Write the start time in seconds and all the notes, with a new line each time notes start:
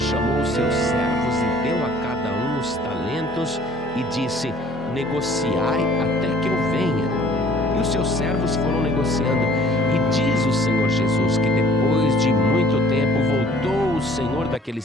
Already playing: D1 D2 F3 A3 D4 F5
0.53 E1 E2 E3 A3 B3 A4 B4 F5
1.63 A4 B4 E5
2.75 E1 E2 E3 G#3 B3
4.96 A1 A2 E3 A3 C4 A4
5.23 B4
5.49 C5
5.76 D5
6.03 C5
7.09 B1 B2 E3 G#3 D4 E5
8.16 D5
8.43 E5
8.69 D5
8.96 B4
9.23 A1 A2 E3 A3 C4 C5
13.45 D1 D2 F3 B3 D4 B4
14.51 D5